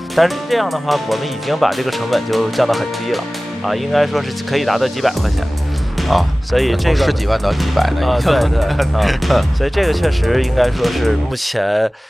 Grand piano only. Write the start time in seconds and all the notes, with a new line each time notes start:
Already playing: C4 C5
0.30 D4 D5
0.91 A3 A4
1.93 A#3 A#4
2.74 A#3 A#4